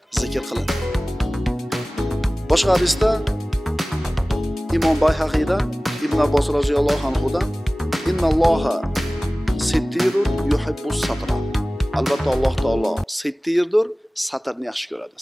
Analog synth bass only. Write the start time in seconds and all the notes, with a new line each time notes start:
0.17 F#1
0.56 F#1
0.69 E1
0.95 F#1
1.20 B1
1.34 B1
1.46 B2
1.72 B2
1.98 A1
2.11 G#1
2.24 A1
2.63 A1
2.75 G#1
3.01 G#1
3.27 G#2
3.66 D#2
3.92 D#2
4.04 E1
4.18 F1
4.31 F#1
4.69 F#1
4.82 E1
5.08 F#1
5.34 B1
5.47 B1
5.60 B2
5.86 B2
6.12 A1
6.25 G#1
6.37 A1
6.76 A1
6.89 G#1
7.15 G#1
7.41 G#2
7.80 D#2
8.05 D#2
8.19 E1
8.31 F1
8.45 F#1
8.83 F#1
8.96 E1
9.22 F#1
9.48 B1
9.61 B1
9.73 B2
9.99 B2
10.26 A1
10.38 G#1
10.51 A1
10.90 A1
11.03 G#1
11.29 G#1
11.55 G#2
11.93 D#2
12.19 D#2
12.32 E1
12.45 F1
12.58 F#1
12.97 F#1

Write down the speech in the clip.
zikr qilindi. Boshqa hadisda imom bayhaqiydan ibn abbos roziyallohu anhudan innalloha sittirun yuhibbu satra albatta alloh taolo sittirdir satrni yaxshi ko'radi.